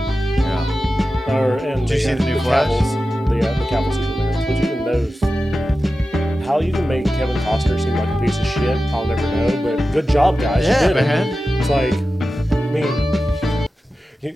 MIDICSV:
0, 0, Header, 1, 8, 480
1, 0, Start_track
1, 0, Tempo, 606673
1, 299, Time_signature, 4, 2, 24, 8
1, 10813, End_track
2, 0, Start_track
2, 0, Title_t, "String section"
2, 0, Program_c, 0, 48
2, 294, Note_on_c, 0, 67, 73
2, 294, Note_on_c, 0, 72, 73
2, 304, Note_on_c, 0, 76, 82
2, 537, Note_off_c, 0, 67, 0
2, 537, Note_off_c, 0, 72, 0
2, 542, Note_off_c, 0, 76, 0
2, 785, Note_on_c, 0, 67, 76
2, 786, Note_on_c, 0, 72, 71
2, 794, Note_on_c, 0, 76, 79
2, 1262, Note_off_c, 0, 67, 0
2, 1263, Note_off_c, 0, 72, 0
2, 1267, Note_off_c, 0, 76, 0
2, 2220, Note_on_c, 0, 67, 79
2, 2221, Note_on_c, 0, 72, 72
2, 2225, Note_on_c, 0, 76, 86
2, 2459, Note_off_c, 0, 67, 0
2, 2460, Note_off_c, 0, 72, 0
2, 2462, Note_off_c, 0, 76, 0
2, 2712, Note_on_c, 0, 76, 78
2, 2713, Note_on_c, 0, 67, 79
2, 2716, Note_on_c, 0, 72, 66
2, 3186, Note_off_c, 0, 67, 0
2, 3186, Note_off_c, 0, 76, 0
2, 3187, Note_off_c, 0, 72, 0
2, 4139, Note_on_c, 0, 56, 88
2, 4140, Note_on_c, 0, 67, 92
2, 4142, Note_on_c, 0, 74, 107
2, 4379, Note_off_c, 0, 56, 0
2, 4380, Note_off_c, 0, 67, 0
2, 4381, Note_off_c, 0, 74, 0
2, 4614, Note_on_c, 0, 67, 91
2, 4616, Note_on_c, 0, 73, 104
2, 5097, Note_off_c, 0, 67, 0
2, 5098, Note_off_c, 0, 73, 0
2, 6058, Note_on_c, 0, 74, 81
2, 6062, Note_on_c, 0, 67, 72
2, 6068, Note_on_c, 0, 56, 66
2, 6300, Note_off_c, 0, 74, 0
2, 6302, Note_off_c, 0, 67, 0
2, 6305, Note_off_c, 0, 56, 0
2, 6540, Note_on_c, 0, 67, 76
2, 6541, Note_on_c, 0, 74, 78
2, 7021, Note_off_c, 0, 67, 0
2, 7021, Note_off_c, 0, 74, 0
2, 7986, Note_on_c, 0, 69, 83
2, 7987, Note_on_c, 0, 66, 87
2, 7987, Note_on_c, 0, 74, 94
2, 8224, Note_off_c, 0, 69, 0
2, 8225, Note_off_c, 0, 66, 0
2, 8225, Note_off_c, 0, 74, 0
2, 8460, Note_on_c, 0, 69, 67
2, 8465, Note_on_c, 0, 74, 83
2, 8942, Note_off_c, 0, 69, 0
2, 8944, Note_off_c, 0, 74, 0
2, 9883, Note_on_c, 0, 66, 89
2, 9888, Note_on_c, 0, 69, 82
2, 9888, Note_on_c, 0, 74, 102
2, 10134, Note_off_c, 0, 66, 0
2, 10136, Note_off_c, 0, 69, 0
2, 10136, Note_off_c, 0, 74, 0
2, 10388, Note_on_c, 0, 69, 70
2, 10391, Note_on_c, 0, 74, 83
2, 10813, Note_off_c, 0, 69, 0
2, 10813, Note_off_c, 0, 74, 0
2, 10813, End_track
3, 0, Start_track
3, 0, Title_t, "Overdriven electric guitar"
3, 0, Program_c, 1, 29
3, 71, Note_on_c, 1, 67, 77
3, 298, Note_off_c, 1, 67, 0
3, 319, Note_on_c, 1, 69, 82
3, 431, Note_off_c, 1, 69, 0
3, 448, Note_on_c, 1, 71, 77
3, 547, Note_off_c, 1, 71, 0
3, 550, Note_on_c, 1, 69, 95
3, 1476, Note_off_c, 1, 69, 0
3, 1752, Note_on_c, 1, 64, 93
3, 1890, Note_off_c, 1, 64, 0
3, 1890, Note_on_c, 1, 67, 79
3, 1989, Note_off_c, 1, 67, 0
3, 1999, Note_on_c, 1, 69, 79
3, 2688, Note_off_c, 1, 69, 0
3, 2717, Note_on_c, 1, 67, 80
3, 2830, Note_off_c, 1, 67, 0
3, 2851, Note_on_c, 1, 69, 73
3, 3071, Note_off_c, 1, 69, 0
3, 3087, Note_on_c, 1, 67, 70
3, 3420, Note_off_c, 1, 67, 0
3, 3445, Note_on_c, 1, 64, 87
3, 3898, Note_off_c, 1, 64, 0
3, 5601, Note_on_c, 1, 64, 108
3, 5713, Note_off_c, 1, 64, 0
3, 5731, Note_on_c, 1, 67, 82
3, 5828, Note_off_c, 1, 67, 0
3, 5837, Note_on_c, 1, 67, 90
3, 6528, Note_off_c, 1, 67, 0
3, 6555, Note_on_c, 1, 67, 91
3, 6670, Note_off_c, 1, 67, 0
3, 6684, Note_on_c, 1, 67, 82
3, 6909, Note_off_c, 1, 67, 0
3, 6923, Note_on_c, 1, 67, 64
3, 7259, Note_off_c, 1, 67, 0
3, 7290, Note_on_c, 1, 62, 80
3, 7742, Note_off_c, 1, 62, 0
3, 8232, Note_on_c, 1, 74, 100
3, 8693, Note_off_c, 1, 74, 0
3, 8726, Note_on_c, 1, 69, 76
3, 8948, Note_off_c, 1, 69, 0
3, 8963, Note_on_c, 1, 67, 83
3, 9186, Note_off_c, 1, 67, 0
3, 9196, Note_on_c, 1, 71, 92
3, 9423, Note_off_c, 1, 71, 0
3, 10158, Note_on_c, 1, 74, 84
3, 10617, Note_off_c, 1, 74, 0
3, 10635, Note_on_c, 1, 69, 82
3, 10813, Note_off_c, 1, 69, 0
3, 10813, End_track
4, 0, Start_track
4, 0, Title_t, "Reed electric piano"
4, 0, Program_c, 2, 4
4, 0, Note_on_c, 2, 56, 70
4, 0, Note_on_c, 2, 62, 64
4, 0, Note_on_c, 2, 67, 73
4, 232, Note_off_c, 2, 56, 0
4, 234, Note_off_c, 2, 62, 0
4, 237, Note_off_c, 2, 67, 0
4, 293, Note_on_c, 2, 60, 79
4, 300, Note_on_c, 2, 61, 70
4, 303, Note_on_c, 2, 67, 86
4, 939, Note_off_c, 2, 60, 0
4, 942, Note_off_c, 2, 61, 0
4, 944, Note_off_c, 2, 67, 0
4, 1005, Note_on_c, 2, 60, 73
4, 1012, Note_on_c, 2, 61, 70
4, 1017, Note_on_c, 2, 67, 88
4, 1547, Note_off_c, 2, 60, 0
4, 1550, Note_off_c, 2, 61, 0
4, 1553, Note_off_c, 2, 67, 0
4, 1616, Note_on_c, 2, 60, 71
4, 1622, Note_on_c, 2, 61, 67
4, 1625, Note_on_c, 2, 67, 76
4, 2150, Note_off_c, 2, 60, 0
4, 2153, Note_off_c, 2, 61, 0
4, 2155, Note_off_c, 2, 67, 0
4, 2214, Note_on_c, 2, 60, 78
4, 2219, Note_on_c, 2, 61, 76
4, 2225, Note_on_c, 2, 67, 90
4, 2859, Note_off_c, 2, 60, 0
4, 2862, Note_off_c, 2, 61, 0
4, 2865, Note_off_c, 2, 67, 0
4, 2934, Note_on_c, 2, 60, 78
4, 2935, Note_on_c, 2, 61, 72
4, 2942, Note_on_c, 2, 67, 84
4, 3472, Note_off_c, 2, 60, 0
4, 3472, Note_off_c, 2, 61, 0
4, 3476, Note_off_c, 2, 67, 0
4, 3536, Note_on_c, 2, 60, 74
4, 3541, Note_on_c, 2, 61, 67
4, 3547, Note_on_c, 2, 67, 80
4, 4070, Note_off_c, 2, 60, 0
4, 4073, Note_off_c, 2, 61, 0
4, 4076, Note_off_c, 2, 67, 0
4, 4129, Note_on_c, 2, 56, 93
4, 4133, Note_on_c, 2, 62, 90
4, 4136, Note_on_c, 2, 67, 110
4, 4777, Note_off_c, 2, 56, 0
4, 4779, Note_off_c, 2, 62, 0
4, 4781, Note_off_c, 2, 67, 0
4, 4851, Note_on_c, 2, 56, 89
4, 4856, Note_on_c, 2, 62, 84
4, 4860, Note_on_c, 2, 67, 104
4, 5391, Note_off_c, 2, 56, 0
4, 5393, Note_off_c, 2, 62, 0
4, 5395, Note_off_c, 2, 67, 0
4, 5456, Note_on_c, 2, 56, 72
4, 5461, Note_on_c, 2, 62, 71
4, 5467, Note_on_c, 2, 67, 80
4, 5991, Note_off_c, 2, 56, 0
4, 5994, Note_off_c, 2, 62, 0
4, 5996, Note_off_c, 2, 67, 0
4, 6050, Note_on_c, 2, 56, 81
4, 6057, Note_on_c, 2, 62, 71
4, 6062, Note_on_c, 2, 67, 87
4, 6699, Note_off_c, 2, 56, 0
4, 6702, Note_off_c, 2, 62, 0
4, 6704, Note_off_c, 2, 67, 0
4, 6773, Note_on_c, 2, 56, 79
4, 6779, Note_on_c, 2, 62, 71
4, 6784, Note_on_c, 2, 67, 85
4, 7312, Note_off_c, 2, 56, 0
4, 7315, Note_off_c, 2, 62, 0
4, 7318, Note_off_c, 2, 67, 0
4, 7384, Note_on_c, 2, 56, 74
4, 7389, Note_on_c, 2, 62, 64
4, 7395, Note_on_c, 2, 67, 77
4, 7916, Note_off_c, 2, 56, 0
4, 7919, Note_off_c, 2, 62, 0
4, 7921, Note_off_c, 2, 67, 0
4, 7977, Note_on_c, 2, 62, 96
4, 7981, Note_on_c, 2, 63, 84
4, 7985, Note_on_c, 2, 69, 102
4, 8623, Note_off_c, 2, 62, 0
4, 8625, Note_off_c, 2, 63, 0
4, 8627, Note_off_c, 2, 69, 0
4, 8698, Note_on_c, 2, 62, 75
4, 8699, Note_on_c, 2, 63, 74
4, 8707, Note_on_c, 2, 69, 79
4, 9236, Note_off_c, 2, 62, 0
4, 9236, Note_off_c, 2, 63, 0
4, 9240, Note_off_c, 2, 69, 0
4, 9304, Note_on_c, 2, 62, 70
4, 9309, Note_on_c, 2, 63, 64
4, 9313, Note_on_c, 2, 69, 81
4, 9837, Note_off_c, 2, 62, 0
4, 9839, Note_off_c, 2, 63, 0
4, 9841, Note_off_c, 2, 69, 0
4, 9900, Note_on_c, 2, 62, 102
4, 9907, Note_on_c, 2, 63, 82
4, 9910, Note_on_c, 2, 69, 109
4, 10545, Note_off_c, 2, 62, 0
4, 10549, Note_off_c, 2, 63, 0
4, 10550, Note_off_c, 2, 69, 0
4, 10620, Note_on_c, 2, 62, 76
4, 10627, Note_on_c, 2, 63, 72
4, 10634, Note_on_c, 2, 69, 82
4, 10813, Note_off_c, 2, 62, 0
4, 10813, Note_off_c, 2, 63, 0
4, 10813, Note_off_c, 2, 69, 0
4, 10813, End_track
5, 0, Start_track
5, 0, Title_t, "Clean electric guitar"
5, 0, Program_c, 3, 27
5, 4376, Note_on_c, 3, 52, 88
5, 4382, Note_on_c, 3, 56, 97
5, 4386, Note_on_c, 3, 62, 89
5, 4391, Note_on_c, 3, 67, 108
5, 4527, Note_off_c, 3, 52, 0
5, 4530, Note_off_c, 3, 56, 0
5, 4532, Note_off_c, 3, 62, 0
5, 4534, Note_off_c, 3, 67, 0
5, 4857, Note_on_c, 3, 52, 92
5, 4862, Note_on_c, 3, 56, 86
5, 4868, Note_on_c, 3, 62, 96
5, 4872, Note_on_c, 3, 67, 98
5, 5007, Note_off_c, 3, 52, 0
5, 5010, Note_off_c, 3, 56, 0
5, 5012, Note_off_c, 3, 62, 0
5, 5014, Note_off_c, 3, 67, 0
5, 5330, Note_on_c, 3, 52, 87
5, 5338, Note_on_c, 3, 56, 87
5, 5339, Note_on_c, 3, 62, 93
5, 5347, Note_on_c, 3, 67, 97
5, 5484, Note_off_c, 3, 52, 0
5, 5488, Note_off_c, 3, 56, 0
5, 5488, Note_off_c, 3, 62, 0
5, 5492, Note_off_c, 3, 67, 0
5, 5819, Note_on_c, 3, 52, 87
5, 5822, Note_on_c, 3, 56, 79
5, 5827, Note_on_c, 3, 62, 95
5, 5834, Note_on_c, 3, 67, 84
5, 5968, Note_off_c, 3, 52, 0
5, 5970, Note_off_c, 3, 56, 0
5, 5972, Note_off_c, 3, 62, 0
5, 5976, Note_off_c, 3, 67, 0
5, 6291, Note_on_c, 3, 52, 81
5, 6299, Note_on_c, 3, 56, 82
5, 6301, Note_on_c, 3, 62, 84
5, 6306, Note_on_c, 3, 67, 90
5, 6445, Note_off_c, 3, 52, 0
5, 6449, Note_off_c, 3, 56, 0
5, 6450, Note_off_c, 3, 62, 0
5, 6452, Note_off_c, 3, 67, 0
5, 6774, Note_on_c, 3, 52, 86
5, 6779, Note_on_c, 3, 56, 85
5, 6785, Note_on_c, 3, 62, 80
5, 6790, Note_on_c, 3, 67, 83
5, 6926, Note_off_c, 3, 52, 0
5, 6929, Note_off_c, 3, 56, 0
5, 6932, Note_off_c, 3, 62, 0
5, 6934, Note_off_c, 3, 67, 0
5, 7258, Note_on_c, 3, 52, 72
5, 7263, Note_on_c, 3, 56, 76
5, 7270, Note_on_c, 3, 62, 75
5, 7275, Note_on_c, 3, 67, 87
5, 7408, Note_off_c, 3, 52, 0
5, 7411, Note_off_c, 3, 56, 0
5, 7415, Note_off_c, 3, 62, 0
5, 7417, Note_off_c, 3, 67, 0
5, 7739, Note_on_c, 3, 52, 80
5, 7746, Note_on_c, 3, 56, 81
5, 7751, Note_on_c, 3, 62, 88
5, 7755, Note_on_c, 3, 67, 91
5, 7889, Note_off_c, 3, 52, 0
5, 7893, Note_off_c, 3, 56, 0
5, 7895, Note_off_c, 3, 62, 0
5, 7897, Note_off_c, 3, 67, 0
5, 8218, Note_on_c, 3, 47, 79
5, 8225, Note_on_c, 3, 51, 84
5, 8232, Note_on_c, 3, 57, 76
5, 8234, Note_on_c, 3, 62, 82
5, 8369, Note_off_c, 3, 47, 0
5, 8373, Note_off_c, 3, 51, 0
5, 8376, Note_off_c, 3, 57, 0
5, 8377, Note_off_c, 3, 62, 0
5, 8695, Note_on_c, 3, 47, 85
5, 8703, Note_on_c, 3, 51, 85
5, 8704, Note_on_c, 3, 57, 90
5, 8709, Note_on_c, 3, 62, 84
5, 8848, Note_off_c, 3, 47, 0
5, 8851, Note_off_c, 3, 51, 0
5, 8852, Note_off_c, 3, 57, 0
5, 8855, Note_off_c, 3, 62, 0
5, 9177, Note_on_c, 3, 47, 77
5, 9184, Note_on_c, 3, 51, 83
5, 9192, Note_on_c, 3, 57, 92
5, 9195, Note_on_c, 3, 62, 88
5, 9329, Note_off_c, 3, 47, 0
5, 9332, Note_off_c, 3, 51, 0
5, 9336, Note_off_c, 3, 57, 0
5, 9338, Note_off_c, 3, 62, 0
5, 9659, Note_on_c, 3, 47, 98
5, 9664, Note_on_c, 3, 51, 93
5, 9668, Note_on_c, 3, 57, 96
5, 9676, Note_on_c, 3, 62, 102
5, 9810, Note_off_c, 3, 47, 0
5, 9812, Note_off_c, 3, 51, 0
5, 9815, Note_off_c, 3, 57, 0
5, 9819, Note_off_c, 3, 62, 0
5, 10140, Note_on_c, 3, 47, 84
5, 10147, Note_on_c, 3, 51, 76
5, 10155, Note_on_c, 3, 57, 94
5, 10158, Note_on_c, 3, 62, 94
5, 10291, Note_off_c, 3, 47, 0
5, 10294, Note_off_c, 3, 51, 0
5, 10298, Note_off_c, 3, 57, 0
5, 10300, Note_off_c, 3, 62, 0
5, 10622, Note_on_c, 3, 47, 84
5, 10628, Note_on_c, 3, 51, 83
5, 10631, Note_on_c, 3, 57, 81
5, 10637, Note_on_c, 3, 62, 89
5, 10772, Note_off_c, 3, 47, 0
5, 10775, Note_off_c, 3, 51, 0
5, 10776, Note_off_c, 3, 57, 0
5, 10780, Note_off_c, 3, 62, 0
5, 10813, End_track
6, 0, Start_track
6, 0, Title_t, "Fingered electric bass"
6, 0, Program_c, 4, 33
6, 53, Note_on_c, 4, 32, 83
6, 272, Note_off_c, 4, 32, 0
6, 296, Note_on_c, 4, 33, 112
6, 592, Note_off_c, 4, 33, 0
6, 667, Note_on_c, 4, 31, 96
6, 859, Note_off_c, 4, 31, 0
6, 1013, Note_on_c, 4, 45, 95
6, 1209, Note_off_c, 4, 45, 0
6, 1379, Note_on_c, 4, 33, 86
6, 1666, Note_off_c, 4, 33, 0
6, 1729, Note_on_c, 4, 40, 82
6, 2027, Note_off_c, 4, 40, 0
6, 2095, Note_on_c, 4, 31, 82
6, 2191, Note_off_c, 4, 31, 0
6, 2218, Note_on_c, 4, 45, 104
6, 2585, Note_on_c, 4, 37, 84
6, 2597, Note_off_c, 4, 45, 0
6, 2870, Note_off_c, 4, 37, 0
6, 2932, Note_on_c, 4, 31, 90
6, 3229, Note_off_c, 4, 31, 0
6, 3305, Note_on_c, 4, 33, 88
6, 3498, Note_off_c, 4, 33, 0
6, 3547, Note_on_c, 4, 33, 83
6, 3638, Note_off_c, 4, 33, 0
6, 3903, Note_on_c, 4, 37, 89
6, 4003, Note_off_c, 4, 37, 0
6, 4135, Note_on_c, 4, 28, 115
6, 4431, Note_off_c, 4, 28, 0
6, 4504, Note_on_c, 4, 38, 97
6, 4698, Note_off_c, 4, 38, 0
6, 4858, Note_on_c, 4, 40, 100
6, 5052, Note_off_c, 4, 40, 0
6, 5220, Note_on_c, 4, 28, 91
6, 5508, Note_off_c, 4, 28, 0
6, 5577, Note_on_c, 4, 35, 83
6, 5873, Note_off_c, 4, 35, 0
6, 5948, Note_on_c, 4, 38, 85
6, 6039, Note_off_c, 4, 38, 0
6, 6063, Note_on_c, 4, 40, 106
6, 6424, Note_on_c, 4, 32, 90
6, 6436, Note_off_c, 4, 40, 0
6, 6711, Note_off_c, 4, 32, 0
6, 6782, Note_on_c, 4, 38, 90
6, 7077, Note_off_c, 4, 38, 0
6, 7154, Note_on_c, 4, 28, 84
6, 7345, Note_off_c, 4, 28, 0
6, 7393, Note_on_c, 4, 28, 84
6, 7483, Note_off_c, 4, 28, 0
6, 7738, Note_on_c, 4, 32, 87
6, 7841, Note_off_c, 4, 32, 0
6, 7981, Note_on_c, 4, 35, 108
6, 8276, Note_off_c, 4, 35, 0
6, 8350, Note_on_c, 4, 33, 91
6, 8543, Note_off_c, 4, 33, 0
6, 8705, Note_on_c, 4, 47, 103
6, 8898, Note_off_c, 4, 47, 0
6, 9071, Note_on_c, 4, 35, 87
6, 9356, Note_off_c, 4, 35, 0
6, 9422, Note_on_c, 4, 42, 91
6, 9717, Note_off_c, 4, 42, 0
6, 9789, Note_on_c, 4, 33, 81
6, 9881, Note_off_c, 4, 33, 0
6, 9903, Note_on_c, 4, 47, 96
6, 10268, Note_on_c, 4, 39, 90
6, 10280, Note_off_c, 4, 47, 0
6, 10554, Note_off_c, 4, 39, 0
6, 10623, Note_on_c, 4, 33, 94
6, 10813, Note_off_c, 4, 33, 0
6, 10813, End_track
7, 0, Start_track
7, 0, Title_t, "Muted fingered electric bass strokes"
7, 1251, Note_on_c, 9, 29, 33
7, 1331, Note_off_c, 9, 29, 0
7, 3789, Note_on_c, 9, 29, 39
7, 3868, Note_off_c, 9, 29, 0
7, 4029, Note_on_c, 9, 29, 36
7, 4108, Note_off_c, 9, 29, 0
7, 5101, Note_on_c, 9, 29, 35
7, 5180, Note_off_c, 9, 29, 0
7, 7631, Note_on_c, 9, 29, 37
7, 7710, Note_off_c, 9, 29, 0
7, 8951, Note_on_c, 9, 29, 37
7, 9030, Note_off_c, 9, 29, 0
7, 10813, End_track
8, 0, Start_track
8, 0, Title_t, "Drums"
8, 59, Note_on_c, 9, 46, 81
8, 138, Note_off_c, 9, 46, 0
8, 299, Note_on_c, 9, 36, 105
8, 299, Note_on_c, 9, 42, 90
8, 378, Note_off_c, 9, 36, 0
8, 378, Note_off_c, 9, 42, 0
8, 539, Note_on_c, 9, 42, 64
8, 618, Note_off_c, 9, 42, 0
8, 665, Note_on_c, 9, 36, 73
8, 744, Note_off_c, 9, 36, 0
8, 780, Note_on_c, 9, 42, 86
8, 784, Note_on_c, 9, 38, 110
8, 859, Note_off_c, 9, 42, 0
8, 863, Note_off_c, 9, 38, 0
8, 905, Note_on_c, 9, 36, 76
8, 984, Note_off_c, 9, 36, 0
8, 1020, Note_on_c, 9, 42, 60
8, 1100, Note_off_c, 9, 42, 0
8, 1258, Note_on_c, 9, 42, 76
8, 1337, Note_off_c, 9, 42, 0
8, 1388, Note_on_c, 9, 38, 35
8, 1468, Note_off_c, 9, 38, 0
8, 1500, Note_on_c, 9, 42, 63
8, 1579, Note_off_c, 9, 42, 0
8, 1735, Note_on_c, 9, 42, 77
8, 1739, Note_on_c, 9, 38, 104
8, 1814, Note_off_c, 9, 42, 0
8, 1818, Note_off_c, 9, 38, 0
8, 1981, Note_on_c, 9, 46, 81
8, 2060, Note_off_c, 9, 46, 0
8, 2216, Note_on_c, 9, 42, 82
8, 2218, Note_on_c, 9, 36, 115
8, 2295, Note_off_c, 9, 42, 0
8, 2297, Note_off_c, 9, 36, 0
8, 2458, Note_on_c, 9, 42, 62
8, 2537, Note_off_c, 9, 42, 0
8, 2584, Note_on_c, 9, 36, 76
8, 2663, Note_off_c, 9, 36, 0
8, 2699, Note_on_c, 9, 42, 70
8, 2703, Note_on_c, 9, 38, 100
8, 2778, Note_off_c, 9, 42, 0
8, 2782, Note_off_c, 9, 38, 0
8, 2825, Note_on_c, 9, 36, 88
8, 2904, Note_off_c, 9, 36, 0
8, 2940, Note_on_c, 9, 42, 59
8, 3020, Note_off_c, 9, 42, 0
8, 3180, Note_on_c, 9, 42, 79
8, 3259, Note_off_c, 9, 42, 0
8, 3421, Note_on_c, 9, 42, 65
8, 3500, Note_off_c, 9, 42, 0
8, 3658, Note_on_c, 9, 42, 83
8, 3662, Note_on_c, 9, 38, 105
8, 3737, Note_off_c, 9, 42, 0
8, 3741, Note_off_c, 9, 38, 0
8, 3900, Note_on_c, 9, 46, 84
8, 3979, Note_off_c, 9, 46, 0
8, 4137, Note_on_c, 9, 42, 86
8, 4138, Note_on_c, 9, 36, 108
8, 4216, Note_off_c, 9, 42, 0
8, 4217, Note_off_c, 9, 36, 0
8, 4378, Note_on_c, 9, 42, 69
8, 4458, Note_off_c, 9, 42, 0
8, 4504, Note_on_c, 9, 36, 80
8, 4583, Note_off_c, 9, 36, 0
8, 4615, Note_on_c, 9, 42, 78
8, 4619, Note_on_c, 9, 38, 101
8, 4694, Note_off_c, 9, 42, 0
8, 4698, Note_off_c, 9, 38, 0
8, 4744, Note_on_c, 9, 36, 82
8, 4823, Note_off_c, 9, 36, 0
8, 4859, Note_on_c, 9, 42, 64
8, 4938, Note_off_c, 9, 42, 0
8, 5097, Note_on_c, 9, 42, 84
8, 5176, Note_off_c, 9, 42, 0
8, 5228, Note_on_c, 9, 38, 34
8, 5308, Note_off_c, 9, 38, 0
8, 5337, Note_on_c, 9, 42, 68
8, 5416, Note_off_c, 9, 42, 0
8, 5577, Note_on_c, 9, 42, 74
8, 5581, Note_on_c, 9, 38, 104
8, 5656, Note_off_c, 9, 42, 0
8, 5660, Note_off_c, 9, 38, 0
8, 5818, Note_on_c, 9, 46, 82
8, 5897, Note_off_c, 9, 46, 0
8, 6058, Note_on_c, 9, 42, 80
8, 6062, Note_on_c, 9, 36, 104
8, 6137, Note_off_c, 9, 42, 0
8, 6141, Note_off_c, 9, 36, 0
8, 6304, Note_on_c, 9, 42, 62
8, 6308, Note_on_c, 9, 38, 33
8, 6383, Note_off_c, 9, 42, 0
8, 6387, Note_off_c, 9, 38, 0
8, 6542, Note_on_c, 9, 42, 75
8, 6546, Note_on_c, 9, 38, 102
8, 6621, Note_off_c, 9, 42, 0
8, 6625, Note_off_c, 9, 38, 0
8, 6668, Note_on_c, 9, 36, 86
8, 6747, Note_off_c, 9, 36, 0
8, 6780, Note_on_c, 9, 42, 57
8, 6859, Note_off_c, 9, 42, 0
8, 7022, Note_on_c, 9, 42, 77
8, 7101, Note_off_c, 9, 42, 0
8, 7259, Note_on_c, 9, 42, 67
8, 7339, Note_off_c, 9, 42, 0
8, 7500, Note_on_c, 9, 42, 78
8, 7504, Note_on_c, 9, 38, 100
8, 7579, Note_off_c, 9, 42, 0
8, 7583, Note_off_c, 9, 38, 0
8, 7745, Note_on_c, 9, 46, 78
8, 7749, Note_on_c, 9, 38, 36
8, 7824, Note_off_c, 9, 46, 0
8, 7828, Note_off_c, 9, 38, 0
8, 7983, Note_on_c, 9, 42, 83
8, 7984, Note_on_c, 9, 36, 104
8, 8062, Note_off_c, 9, 42, 0
8, 8063, Note_off_c, 9, 36, 0
8, 8226, Note_on_c, 9, 42, 68
8, 8305, Note_off_c, 9, 42, 0
8, 8351, Note_on_c, 9, 36, 80
8, 8430, Note_off_c, 9, 36, 0
8, 8466, Note_on_c, 9, 42, 84
8, 8470, Note_on_c, 9, 38, 98
8, 8545, Note_off_c, 9, 42, 0
8, 8549, Note_off_c, 9, 38, 0
8, 8591, Note_on_c, 9, 36, 81
8, 8670, Note_off_c, 9, 36, 0
8, 8708, Note_on_c, 9, 42, 62
8, 8787, Note_off_c, 9, 42, 0
8, 8948, Note_on_c, 9, 42, 75
8, 9027, Note_off_c, 9, 42, 0
8, 9186, Note_on_c, 9, 42, 73
8, 9266, Note_off_c, 9, 42, 0
8, 9425, Note_on_c, 9, 42, 84
8, 9429, Note_on_c, 9, 38, 107
8, 9504, Note_off_c, 9, 42, 0
8, 9508, Note_off_c, 9, 38, 0
8, 9668, Note_on_c, 9, 46, 75
8, 9747, Note_off_c, 9, 46, 0
8, 9906, Note_on_c, 9, 36, 115
8, 9909, Note_on_c, 9, 42, 83
8, 9986, Note_off_c, 9, 36, 0
8, 9988, Note_off_c, 9, 42, 0
8, 10147, Note_on_c, 9, 42, 61
8, 10226, Note_off_c, 9, 42, 0
8, 10272, Note_on_c, 9, 36, 76
8, 10351, Note_off_c, 9, 36, 0
8, 10386, Note_on_c, 9, 42, 75
8, 10390, Note_on_c, 9, 38, 112
8, 10465, Note_off_c, 9, 42, 0
8, 10469, Note_off_c, 9, 38, 0
8, 10512, Note_on_c, 9, 36, 87
8, 10591, Note_off_c, 9, 36, 0
8, 10627, Note_on_c, 9, 42, 56
8, 10631, Note_on_c, 9, 38, 33
8, 10707, Note_off_c, 9, 42, 0
8, 10710, Note_off_c, 9, 38, 0
8, 10813, End_track
0, 0, End_of_file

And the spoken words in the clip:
Yeah. Or and Did you see the new the Flash? Cavill's, the uh, the Cavill Supermans, which even those, how you can make Kevin Costner seem like a piece of shit, I'll never know. But good job, guys. you Yeah, did it. man. It's like, I mean, you,